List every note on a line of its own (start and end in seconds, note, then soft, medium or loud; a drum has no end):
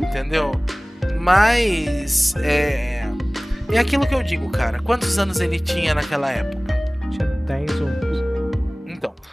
0.02 0.47 F1 loud
0.02 0.17 F5 medium
0.35 0.49 G#3 medium
0.35 0.50 C4 medium
0.35 0.50 D#4 medium
0.35 0.50 F4 medium
0.35 0.50 D5 medium
0.53 0.67 G1 medium
0.53 kick medium
0.53 cross-stick medium
0.69 snare loud
0.69 clap medium
1.01 1.32 G1 medium
1.01 1.16 G#3 medium
1.01 1.16 C4 medium
1.01 1.17 D#4 medium
1.01 1.17 F4 medium
1.01 1.16 C5 medium
1.01 kick medium
1.35 1.81 G#1 loud
1.35 1.50 D#5 loud
1.35 kick loud
1.68 1.83 G#3 medium
1.68 1.83 C4 medium
1.68 1.83 D#4 medium
1.68 1.84 F4 medium
1.87 2.30 A#1 loud
1.87 1.99 D5 medium
1.87 kick loud
2.35 2.65 C2 medium
2.35 2.49 G#3 medium
2.35 2.50 C4 medium
2.35 2.50 D#4 medium
2.35 2.50 F4 medium
2.35 2.50 C5 medium
2.53 2.66 A#4 medium
2.69 3.14 G#1 loud
3.01 3.16 G#3 medium
3.01 3.16 C4 medium
3.01 3.17 D#4 medium
3.01 3.17 F4 medium
3.20 3.34 A#1 medium
3.20 kick medium
3.20 cross-stick medium
3.36 snare loud
3.36 clap medium
3.68 3.99 D2 loud
3.68 3.83 G#3 medium
3.68 3.83 C4 medium
3.68 3.83 D#4 medium
3.68 3.84 F4 medium
3.68 3.83 G#4 medium
4.02 4.47 D#2 loud
4.02 4.29 D#5 loud
4.02 kick loud
4.35 4.49 G3 medium
4.35 4.50 A#3 medium
4.35 4.50 D#4 medium
4.35 4.50 F4 medium
4.53 4.97 D2 medium
4.53 4.66 C5 medium
4.53 kick medium
5.01 5.32 D#2 medium
5.01 5.16 G3 medium
5.01 5.16 A#3 medium
5.01 5.17 D#4 medium
5.01 5.17 F4 medium
5.01 5.16 A#4 medium
5.01 snare loud
5.01 clap medium
5.36 5.81 D#2 loud
5.36 5.50 A#4 medium
5.68 5.83 G3 medium
5.68 5.83 A#3 medium
5.68 5.83 D#4 medium
5.68 5.84 F4 medium
5.68 5.83 C5 medium
5.86 6.01 F2 medium
5.86 kick medium
5.86 cross-stick medium
6.02 snare loud
6.02 clap medium
6.35 6.65 A#1 medium
6.35 6.49 G3 medium
6.35 6.50 A#3 medium
6.35 6.50 D#4 medium
6.35 6.50 F4 medium
6.35 6.50 D5 medium
6.35 kick medium
6.69 7.14 C2 loud
6.69 6.83 D#5 loud
6.69 kick loud
7.01 7.16 G3 medium
7.01 7.16 A#3 medium
7.01 7.17 C4 medium
7.01 7.17 D#4 medium
7.20 7.63 D2 medium
7.20 7.32 C5 medium
7.20 kick medium
7.68 7.99 D#2 medium
7.68 7.83 G3 medium
7.68 7.83 A#3 medium
7.68 7.83 C4 medium
7.68 7.84 D4 medium
7.68 7.83 A#4 medium
7.68 snare loud
7.68 clap medium
7.87 7.99 C5 medium
8.02 8.47 C2 loud
8.02 8.50 A#4 loud
8.35 8.49 G3 medium
8.35 8.50 A#3 medium
8.35 8.50 C4 medium
8.35 8.50 D#4 medium
8.53 8.67 D2 medium
8.53 kick medium
8.53 cross-stick medium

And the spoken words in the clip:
entendeu? Mas, é. É aquilo que eu digo, cara. Quantos anos ele tinha naquela época? Tinha 10 ou 11. Então,